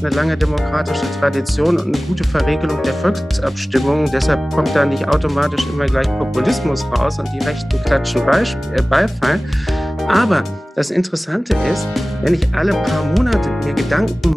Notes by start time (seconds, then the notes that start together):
0.12 E2, snare, closed hi-hat
0.41 kick, snare, closed hi-hat
0.57 F2 D4 G#4 A#4 F5, kick, closed hi-hat
0.87 D4 G#4 A#4 F5, closed hi-hat
0.93 D4 G#4 A#4 F5
1.03 G2, snare, closed hi-hat
1.33 closed hi-hat
1.49 G#2, kick, closed hi-hat
1.64 snare
1.78 closed hi-hat
1.94 D2, snare, closed hi-hat
2.24 kick, snare, closed hi-hat
2.39 D#2 D#3 D#4 G4 A#4 G5, kick, closed hi-hat
2.68 D#4 G4 A#4 D#5, closed hi-hat
2.77 D#4 G4 A#4 C#5
2.84 F2, snare, closed hi-hat
3.15 closed hi-hat
3.31 G2, kick, closed hi-hat
3.45 snare
3.60 closed hi-hat
3.75 D#2 G5, snare, closed hi-hat
4.06 C#2 G5, closed hi-hat
4.22 D#2 D#3 D#4 G4 A#4 G5, kick, closed hi-hat
4.51 D#4 G4 A#4 A#5, closed hi-hat
4.60 D#4 G4 A#4 F5
4.66 G2 G5, snare, closed hi-hat
4.97 closed hi-hat
5.12 F2, kick, closed hi-hat
5.28 snare
5.42 C6, closed hi-hat
5.58 D#2 C#6, snare, closed hi-hat
5.88 D#6, kick, closed hi-hat
6.04 G#1 G#2 D#4 G#4 C5 F#5, kick, closed hi-hat
6.34 D#4 G#4 C5 D#5, closed hi-hat
6.42 D#4 G#4 C5 E5
6.49 C2 F5, snare, closed hi-hat
6.80 A#5, closed hi-hat
6.96 G#1 G#5, kick, closed hi-hat
7.25 F#5, closed hi-hat
7.40 A1 F5, snare, closed hi-hat
7.71 D#5, kick, snare, closed hi-hat
7.85 A#1 A#2 D4 G#4 A#4 F5, kick, closed hi-hat
8.14 D4 G#4 A#4 D5, closed hi-hat
8.22 D4 G#4 A#4 E5
8.29 C2 F5, snare, closed hi-hat
8.63 D2, closed hi-hat
8.78 A#1, kick, closed hi-hat
8.93 snare
9.08 closed hi-hat
9.23 D2, snare, closed hi-hat
9.53 kick, closed hi-hat
9.67 D#2 D#3 D#4 G4 A#4 G5, kick, closed hi-hat
9.98 D#4 G4 A#4 G5, closed hi-hat
10.06 D#4 G4 A#4 A#5
10.14 G2, snare, closed hi-hat
10.45 closed hi-hat
11.51 G#1 G#2 D#4 G#4 A#4 B4 G5, kick, crash
11.57 C5
11.81 closed hi-hat
11.96 C2, snare, closed hi-hat
12.27 closed hi-hat
12.42 A#1, kick, closed hi-hat
12.71 D#4 G#4 A#4 C5 G5, closed hi-hat
12.87 G1, snare, closed hi-hat
13.16 kick, closed hi-hat
13.32 G#1 G#2 F4 G#4 A#4 C#5 G#5, kick, closed hi-hat
13.62 closed hi-hat
13.77 A#1, snare, closed hi-hat
14.08 closed hi-hat
14.24 C#2, kick, closed hi-hat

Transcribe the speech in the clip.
eine lange demokratische Tradition und eine gute Verregelung der Volksabstimmungen. Deshalb kommt da nicht automatisch immer gleich Populismus raus und die Rechten klatschen äh, Beifall. Aber das Interessante ist, wenn ich alle paar Monate mir Gedanken